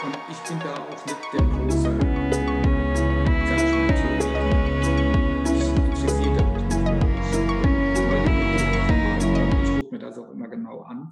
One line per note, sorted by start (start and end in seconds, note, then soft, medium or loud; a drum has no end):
0.00 1.39 B2 medium
0.00 0.13 A#3 medium
0.00 1.39 B3 loud
0.00 1.08 D#4 loud
0.00 1.40 D#4 medium
0.00 0.45 F#4 loud
0.00 1.39 A#4 medium
0.13 0.43 A#3 medium
0.13 0.21 C#5 medium
0.13 kick loud
0.45 0.75 F#4 medium
0.45 0.53 G#5 medium
0.45 shaker medium
0.61 0.69 C#5 medium
0.76 1.06 F#4 medium
0.76 kick loud
0.92 1.04 C#6 medium
1.08 1.37 D#4 loud
1.08 1.19 B4 loud
1.08 shaker medium
1.23 1.31 C#6 loud
1.38 6.36 C#2 medium
1.38 6.39 C#3 medium
1.38 1.69 B3 medium
1.38 1.43 C#5 loud
1.38 kick loud
1.53 1.62 G#4 medium
1.69 2.00 E4 loud
1.69 1.77 G#5 medium
1.69 shaker medium
1.85 1.93 D#5 loud
1.99 9.81 C#4 medium
1.99 2.19 C#4 loud
1.99 2.08 G#4 medium
1.99 kick loud
2.03 2.66 B3 loud
2.16 2.28 C#6 medium
2.32 2.50 G#4 medium
2.32 2.44 B4 loud
2.32 shaker medium
2.48 2.56 C#6 loud
2.53 9.81 E3 medium
2.63 2.93 B3 medium
2.63 3.29 C#4 loud
2.63 2.71 C#5 medium
2.63 kick loud
2.84 6.39 B4 medium
2.95 3.25 E4 medium
2.95 3.03 G#5 medium
2.95 shaker medium
3.10 3.18 C#5 medium
3.26 3.56 B3 medium
3.26 3.92 E4 loud
3.26 kick loud
3.41 3.53 C#6 medium
3.57 3.87 E4 medium
3.57 3.69 B4 loud
3.57 shaker medium
3.73 3.81 C#6 loud
3.89 4.07 C#4 loud
3.89 4.23 D#4 loud
3.89 3.94 C#5 loud
3.89 kick loud
4.05 4.12 G#4 medium
4.20 6.08 C#4 loud
4.20 4.38 G#4 loud
4.20 4.28 G#5 medium
4.20 shaker medium
4.35 4.43 D#5 loud
4.51 4.81 B3 medium
4.51 4.59 G#4 medium
4.51 kick loud
4.66 4.78 C#6 medium
4.82 5.13 E4 medium
4.82 4.94 B4 loud
4.82 shaker medium
4.97 5.06 C#6 loud
5.14 5.44 B3 medium
5.14 5.22 C#5 medium
5.14 kick loud
5.45 5.75 E4 loud
5.45 5.53 G#5 medium
5.45 shaker medium
5.61 5.69 C#5 medium
5.77 5.95 C#4 loud
5.77 kick loud
5.92 6.04 C#6 medium
6.08 6.26 G#4 loud
6.08 6.19 B4 loud
6.08 shaker medium
6.24 6.31 C#6 loud
6.39 9.81 F#1 medium
6.39 9.81 F#3 medium
6.39 6.69 A#3 medium
6.39 6.44 C#5 loud
6.39 kick loud
6.55 6.63 G#4 medium
6.70 7.00 E4 medium
6.70 6.78 G#5 medium
6.70 shaker medium
6.86 6.94 D#5 loud
6.93 9.81 A#4 medium
7.01 7.31 A#3 medium
7.01 7.66 A#3 loud
7.01 7.09 G#4 medium
7.01 kick loud
7.17 7.29 C#6 medium
7.33 7.63 E4 loud
7.33 7.44 A#4 loud
7.33 shaker medium
7.49 7.56 C#6 loud
7.64 7.82 C#4 loud
7.64 8.28 C#4 loud
7.64 7.72 C#5 medium
7.64 kick loud
7.95 8.13 F#4 loud
7.95 8.03 G#5 medium
7.95 shaker medium
8.11 8.19 C#5 medium
8.27 8.57 A#3 medium
8.27 8.91 E4 loud
8.27 kick loud
8.42 8.54 C#6 medium
8.58 8.88 E4 medium
8.58 8.70 A#4 loud
8.58 shaker medium
8.73 8.81 C#6 loud
8.89 9.19 A#3 medium
8.89 9.23 D#4 loud
8.89 8.94 C#5 loud
8.89 kick loud
9.05 9.12 G#4 medium
9.20 9.81 C#4 loud
9.20 9.50 E4 loud
9.20 9.28 G#5 medium
9.20 shaker medium
9.35 9.43 D#5 loud
9.52 9.70 C#4 loud
9.52 9.59 G#4 medium
9.52 kick loud
9.67 9.79 C#6 medium